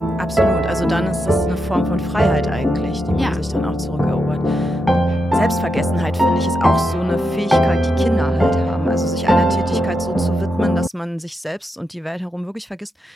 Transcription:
Already playing: C#1 C#2 E3 A3 E4 C#5 E5 A5
0.37 C#1 C#2 A4 C#5 E5
0.83 E3 A3 E4
1.28 D1 D2 F4 A4 D5
1.75 F3 A3 D4
2.18 D1 D2 A4 D5 F5
2.64 F3 A3 D4
3.08 D1 D2
3.54 F3 A3 D4
3.99 D1 D2
4.44 F3 A3 D4
4.87 F1 F2 C5 G5
5.32 F3 A3 C4 C5 F5 A5
5.76 F1 F2
6.20 F3 A3 C4 A#5
6.64 E1 E2 E5 G5 C6
7.08 G3 C4
7.51 E1 E2 C5 E5 G5
7.97 G3 C4
8.40 F1 F2 A4 C5 F5
8.85 F3 A3 C4
9.28 F1 F2 C5 F5 A5
9.73 F3 A3 C4
10.15 F1 F2
10.59 F3 A3 C4

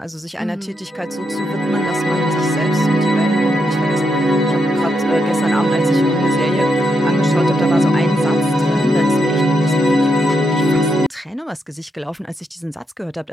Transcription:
0.44 C#3 D#3 G#3 B4 B5
0.81 G#3 C#4
0.93 F#4 B4

